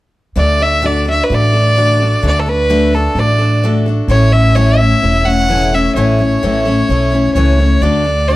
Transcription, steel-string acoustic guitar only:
0.36 D3 A3 D4 F#4 A4
0.58 D4 F#4 A4
0.82 D3 A3 D4 F#4 A4
1.05 D4 F#4 A4
1.30 A3 D4 F#4 A4
1.53 D4 F#4 A4
1.76 D3 A3 D4 F#4 A4
2.00 D4 F#4 A4
2.23 D3 A3 D4 F#4 A4
2.46 D4 F#4 A4
2.70 D3 A3 D4 F#4 A4
2.93 D4 F#4 A4
3.16 A3 D4 F#4 A4
3.39 D4 F#4 A4
3.63 D3 A3 D4 F#4 A4
3.86 D4 F#4 A4
4.08 A2 E3 A3 C#4 E4 A4
4.31 A3 C#4 E4 A4
4.55 A2 E3 A3 C#4 E4 A4
4.79 A3 C#4 E4 A4
5.02 A3 C#4 E4 A4
5.24 A3 C#4 E4 A4
5.48 A2 E3 A3 C#4 E4 A4
5.72 A3 C#4 E4 A4
5.96 A2 E3 A3 C#4 E4 A4
6.19 A3 C#4 E4 A4
6.43 A2 E3 A3 C#4 E4 A4
6.65 A3 C#4 E4 A4
6.89 A3 C#4 E4 A4
7.12 A3 C#4 E4 A4
7.36 A2 E3 A3 C#4 E4 A4
7.58 A3 C#4 E4 A4
7.82 D3 A3 D4 F#4 A4
8.04 D4 F#4 A4
8.29 A3 D4 F#4 A4

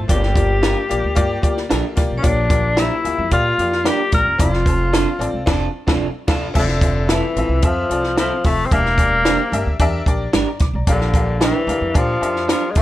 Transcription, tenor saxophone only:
0.11 G4
2.18 C#4
2.24 D4
2.79 E4
3.33 F4
3.88 G4
4.14 A#4
4.41 F4
6.58 D3
7.12 E3
7.65 F3
8.19 F3
8.46 A3
8.66 C4
8.72 A#3
10.89 D3
11.43 E3
11.97 F3
12.50 F3
12.71 G#3
12.78 A3

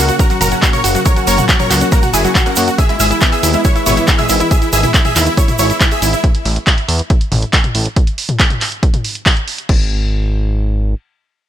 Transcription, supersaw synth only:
0.09 F#4
0.19 F#4 A#4
0.30 F#4
0.41 F#4 A#4
0.52 F#4
0.62 F#4
0.73 A#4 C#5
0.84 F#4
0.95 F#4
1.05 A#4 C#5
1.16 F#4
1.27 A#4 C#5
1.38 F#4
1.49 F#4
1.59 A#4 C#5
1.70 F#4
1.81 F#4
1.92 F#4 A#4
2.03 F#4
2.13 E4 G#4
2.24 F#4
2.35 F#4
2.46 A#3 F#4
2.57 F#4
2.67 F#4
2.78 G#4 E5
2.89 E4
3.00 G#4 E5
3.11 E4
3.21 E4
3.32 G#4 E5
3.43 E4
3.54 E4
3.65 E4 C#5
3.76 E4
3.86 E4 C#5
3.97 E4
4.08 E4
4.19 G#4 E5
4.29 E4
4.40 E4
4.51 G#4 E5
4.62 E4
4.73 G#4 E5
4.84 E4
4.94 E4
5.05 G#4 E5
5.16 E4
5.27 E4
5.38 E4 C#5
5.48 E4
5.59 E4 C#5
5.70 E4
5.81 E4
5.92 G#4 E5
6.02 E4
6.13 E4

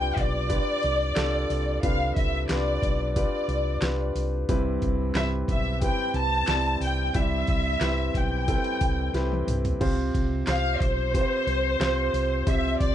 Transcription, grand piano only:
Already playing: C3 D4 F4 G4 B4
0.49 D4 F4 G4 B4
1.15 D4 F4 G4 A4
1.83 C3 D4 F4 G4 B4
2.49 D4 F4 G4 B4
3.16 D4 F4 G4 B4
3.82 D4 F4 G4 B4
4.49 G2 C4 E4 G4 B4
5.16 C4 E4 G4 B4
5.82 C4 E4 G4 B4
6.48 C4 E4 G4 D5
7.15 G2 C4 E4 G4 D5
7.81 C4 E4 G4 B4
8.48 C4 E4 G4 A4
8.54 B4
9.14 C4 E4 G4 B4
9.80 C3 C4 F4 G4 C5
10.47 C4 F4 G4 C5
11.14 C4 F4 G4 B4
11.21 C5
11.80 C4 F4 G4 C5
12.46 C3 C4 F4 G4 C5

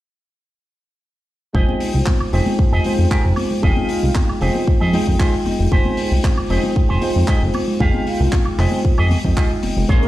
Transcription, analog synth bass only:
1.55 F1
1.94 C2
2.33 F1
2.59 F1
2.72 F1
2.99 F2
3.25 F1
3.63 F1
4.03 C2
4.42 F1
4.81 F2
5.07 F2
5.46 F1
5.59 F1
5.72 F1
6.11 C2
6.50 F1
6.76 F1
6.90 F1
7.16 F2
7.42 F1
7.80 F1
8.20 C2
8.59 F1
8.99 F2
9.25 F2
9.63 F1
9.77 F1
9.89 A#1

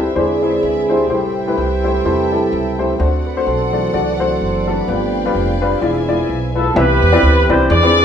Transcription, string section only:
Already playing: G4 B4 E5
0.16 G#4 D5 E5
1.10 A4 E5 G5
2.99 A4 D5 F#5
4.89 B4 F5 G5
5.82 E5 G#5

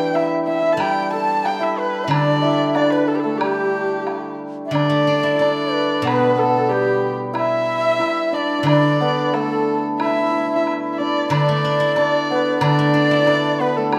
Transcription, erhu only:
Already playing: G5
0.15 E5
0.47 E5
0.72 A5
0.81 G5
1.13 A5
1.45 G5
1.63 E5
1.79 B4
2.14 D5
2.76 D5
2.90 B4
3.08 A4
3.15 G4
3.20 A4
3.37 G4
4.70 D5
5.39 D5
6.07 B4
6.39 A4
6.69 G4
7.36 E5
8.33 D5
8.66 D5
9.33 A4
9.99 E5
10.56 E5
10.93 E5
10.98 D5
11.31 D5
11.97 D5
12.61 D5
13.61 B4
13.76 A4
13.94 G4

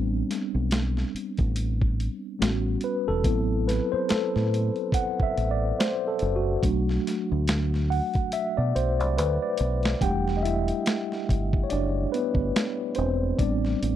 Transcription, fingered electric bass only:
Already playing: A1
0.55 B1
1.14 muted fingered electric bass stroke
1.39 A1
2.42 A1
3.08 E1
3.25 A1
3.93 muted fingered electric bass stroke
4.11 muted fingered electric bass stroke
4.36 A2
5.21 muted fingered electric bass stroke
5.37 A1
6.22 F#1
6.63 B1
7.32 D2
8.58 B2
8.76 B1
9.00 C2
9.19 D2
9.60 B1
10.02 E1
11.30 G1
11.72 F#1
12.35 G1
12.98 E1
13.40 A1
13.82 A1

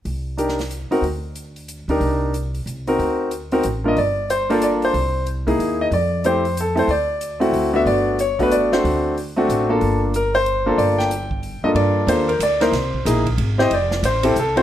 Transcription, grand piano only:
0.37 D4 D#4 G4 A#4
0.91 C4 D#4 F#4 A#4
1.89 D4 D#4 G4 A#4
2.87 C4 D#4 F#4 A#4
3.52 C4 D#4 F#4 A#4
3.84 G2 A#3 D4 F4 A#4 D#5
3.98 D5
4.30 C5
4.50 A#3 D4 F4 A4 A#4
4.63 D5
4.85 C5
5.47 A#3 D#4 E4 G#4
5.81 D#5
5.94 D5
6.25 A3 C4 E4 G4 C5
6.61 A4
6.75 A3 C4 E4 A4 C5
6.91 D5
7.40 A3 C4 E4 F#4
7.73 A3 B3 D4 F#4 E5
7.87 D5
8.21 C#5
8.39 A3 B3 D4 F#4 B4
8.52 D5
8.72 A3 C4 D4 F#4 C5
9.36 A3 C4 D4 F#4
9.69 A#3 D4 F4 A4
10.16 A#4
10.35 C5
10.66 A#3 D4 F4 A4
10.78 D5
10.98 G5
11.64 G2 A#3 D4 F4 A4 D#5
11.76 D5
12.08 A#3 D4 F4 A4 C5
12.29 A#4
12.43 D5
12.61 A#3 D#4 E4 A#4 C5
13.05 A#3 D#4 E4 G#4
13.58 C4 E4 G4 C5 D#5
13.74 D5
14.05 C5
14.23 C4 E4 G4 A4
14.39 A4
14.56 C4 E4 F#4 A4 C5

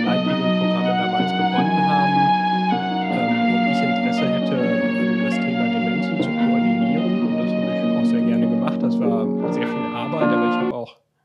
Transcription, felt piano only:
Already playing: F2 A#3 F4
0.06 B1
0.26 D#4
0.45 F#3
0.64 D#4
1.01 F#3
1.20 F#2
1.38 D#4
1.58 F#2
1.77 D#4
1.97 F#3
2.15 D#4
2.53 F#3
2.72 F#2
2.90 D#4
3.10 A#1
3.28 A#3
3.46 F#3
3.66 C#4
4.02 A#3
4.21 F#3
4.41 C#4
4.60 A#1
4.80 A#3
4.99 F#3
5.20 C#4
5.59 A#3
5.79 F#3
5.99 C#4
6.19 D#2
6.40 A#3
6.61 F#3
6.80 C#4
7.21 A#3
7.41 F#3
7.62 C#4
7.83 A#2
8.02 A#3
8.22 F#3
8.42 C#4
8.82 A#3
9.03 F#3 G#4
9.23 C#4
9.42 A#1 A#4
10.21 F3 A#3 D4 D5

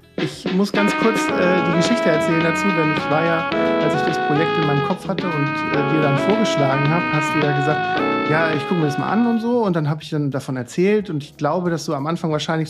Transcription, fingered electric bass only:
1.29 F#1
1.58 F#1
2.15 F#1
2.41 F#2
2.84 F#1
2.97 A1
3.25 E1
3.52 F#1
3.80 F#1
4.36 A1
4.63 F#2
5.05 E2
5.18 C#2
5.47 A1
5.74 B1
6.02 B1
6.58 B1
6.86 B2
7.29 B1
7.42 C#2
7.70 A1
7.98 B1
8.25 B1
8.81 C#2
9.09 B2
9.51 A2
9.65 F#2
9.93 A1

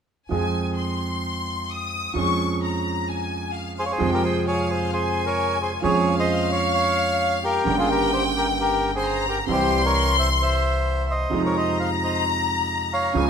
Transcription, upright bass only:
0.31 F2
2.15 F2
4.01 F2
5.84 F2
7.66 G1
9.49 C2
11.33 F2
13.15 C#2

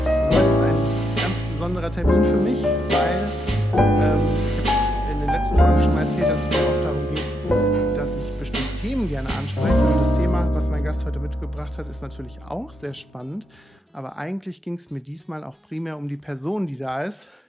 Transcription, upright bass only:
Already playing: C2
0.31 A1
2.03 D2
3.48 G#1
3.77 G1
5.56 D2
7.50 G1
9.29 G2
9.69 C2

